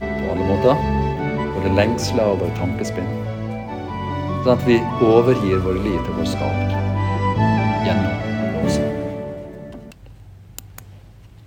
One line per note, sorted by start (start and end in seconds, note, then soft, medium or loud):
0.00 0.31 C#2 medium
0.00 0.14 A3 medium
0.00 0.14 G4 soft
0.00 0.36 A4 medium
0.00 0.14 E5 soft
0.00 0.38 E5 medium
0.15 0.36 A3 medium
0.15 0.36 G4 soft
0.15 0.36 E5 soft
0.36 0.72 C#2 medium
0.36 0.56 A3 medium
0.36 0.56 G4 medium
0.36 0.76 C#5 medium
0.36 0.56 E5 medium
0.36 1.17 A5 medium
0.57 0.76 A3 soft
0.57 0.76 G4 soft
0.57 0.77 E5 medium
0.77 1.13 C#2 medium
0.77 0.97 A3 soft
0.77 0.97 G4 medium
0.77 1.16 A4 medium
0.77 0.97 E5 medium
0.98 1.18 A3 soft
0.98 1.18 G4 soft
0.98 1.18 E5 medium
1.17 1.96 D2 medium
1.17 1.75 D3 medium
1.17 1.56 A3 medium
1.17 1.56 F#4 medium
1.17 1.57 A4 medium
1.17 1.56 D5 medium
1.17 1.37 F#5 medium
1.37 1.43 B5 medium
1.58 1.99 A3 medium
1.58 1.99 F#4 medium
1.58 2.41 B4 medium
1.58 1.99 D5 medium
1.58 1.98 A5 medium
1.98 2.42 G1 medium
1.98 2.42 G2 soft
1.98 2.42 B3 soft
1.98 2.42 E4 soft
1.98 2.40 E5 soft
1.98 2.22 G5 medium
2.41 3.45 A1 soft
2.41 3.45 A2 soft
2.41 2.83 A3 soft
2.41 2.82 E4 soft
2.41 2.79 A4 soft
2.41 2.82 D5 soft
2.41 2.85 F#5 medium
2.83 3.25 A3 soft
2.83 3.25 E4 soft
2.83 3.22 B4 soft
2.83 3.24 D5 soft
2.83 3.25 E5 soft
3.25 3.47 A3 soft
3.25 3.47 E4 soft
3.25 3.46 C#5 soft
3.25 3.47 C#5 soft
3.25 3.31 F#5 soft
3.46 3.68 B4 soft
3.46 3.66 G5 medium
3.67 4.87 F#1 medium
3.67 4.87 F#2 medium
3.67 3.87 F#3 soft
3.67 3.87 D4 soft
3.67 3.87 F#5 soft
3.67 3.73 A5 medium
3.87 4.09 A3 soft
3.87 4.09 F#4 soft
3.87 4.09 D5 soft
3.87 4.30 B5 medium
4.09 4.30 F#3 soft
4.09 4.30 D4 soft
4.09 4.47 D5 soft
4.09 4.29 F#5 soft
4.28 4.50 A3 soft
4.28 4.50 F#4 soft
4.28 4.50 D5 soft
4.28 4.48 C#6 medium
4.48 4.69 F#3 soft
4.48 4.69 D4 soft
4.48 4.69 F#5 soft
4.48 4.90 F#5 medium
4.48 4.54 B5 medium
4.69 4.91 A3 soft
4.69 4.91 F#4 soft
4.69 4.91 D5 soft
4.69 4.91 A5 medium
4.90 6.10 B1 medium
4.90 6.10 B2 soft
4.90 5.11 D3 soft
4.90 5.11 D4 soft
4.90 5.10 B4 soft
4.90 5.31 E5 medium
4.90 5.12 C#6 medium
5.11 5.32 F#3 soft
5.11 5.32 B3 soft
5.11 5.32 D5 soft
5.11 5.51 D6 medium
5.33 5.52 D3 soft
5.33 5.52 D4 soft
5.33 5.52 B4 soft
5.33 5.72 D5 medium
5.52 5.72 F#3 soft
5.52 5.72 B3 soft
5.52 5.72 D5 soft
5.52 5.58 E6 medium
5.72 5.91 D3 soft
5.72 5.91 D4 soft
5.72 6.13 B4 medium
5.72 5.91 B4 medium
5.72 5.78 D6 medium
5.92 6.13 F#3 soft
5.92 6.12 B3 soft
5.92 6.12 D5 soft
5.92 6.12 B5 medium
6.13 7.34 G1 medium
6.13 7.34 G2 medium
6.13 6.32 B3 medium
6.13 6.32 D4 medium
6.13 6.31 D5 soft
6.13 6.52 E5 medium
6.32 6.53 G3 soft
6.32 6.53 B3 medium
6.32 6.53 B4 soft
6.32 6.70 G5 medium
6.53 6.74 B3 medium
6.53 6.74 D4 medium
6.53 6.94 D5 medium
6.53 6.74 D5 medium
6.73 6.95 G3 soft
6.73 6.95 B3 medium
6.73 6.94 B4 medium
6.73 6.79 A5 medium
6.94 7.14 E3 medium
6.94 7.14 E4 medium
6.94 7.14 G4 medium
6.94 7.35 B4 medium
6.94 7.35 B5 medium
7.16 7.37 G3 medium
7.16 7.37 G4 medium
7.16 7.37 B4 medium
7.36 8.40 A1 medium
7.36 7.95 A2 medium
7.36 8.40 A2 medium
7.36 7.56 A3 medium
7.36 7.56 E4 medium
7.36 8.20 E5 medium
7.36 7.56 E5 soft
7.36 7.59 A5 loud
7.57 7.78 G3 medium
7.57 7.78 D4 medium
7.57 7.78 D5 soft
7.57 7.78 G5 medium
7.78 7.99 A3 medium
7.78 7.99 E4 medium
7.78 7.99 E5 medium
7.78 8.22 F#5 medium
7.99 8.20 G3 soft
7.99 8.20 D4 soft
7.99 8.20 D5 medium
8.20 8.40 A3 medium
8.20 8.40 E4 soft
8.20 8.42 C#5 medium
8.20 8.62 E5 medium
8.20 8.40 E5 medium
8.42 8.63 G3 soft
8.42 8.63 C#4 soft
8.42 8.63 C#5 soft
8.63 8.87 D2 medium
8.63 8.86 D3 medium
8.63 8.83 D3 medium
8.63 8.87 F#3 medium
8.63 8.87 D4 medium
8.63 8.86 A4 medium
8.63 8.87 D5 medium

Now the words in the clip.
på alle måter, våre lengsler og våre tankespinn. Sånn at vi overgir våre liv til vår skaper gjennom lovsang.